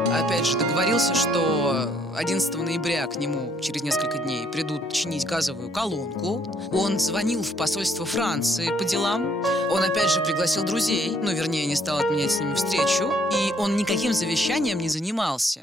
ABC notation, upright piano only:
X:1
M:3/4
L:1/8
Q:"Swing" 1/4=108
K:Bbm
V:1 name="Upright piano"
d4 z2 | z2 B4- | B2 e3 z | z6 |
z6 | z B3 d d | e3 z3 | z B3 d d |
c3 z3 |]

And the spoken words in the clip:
Опять же, договорился, что 11 ноября к нему через несколько дней придут чинить газовую колонку. Он звонил в посольство Франции по делам. Он опять же пригласил друзей, ну, вернее, не стал отменять с ними встречу. И он никаким завещанием не занимался.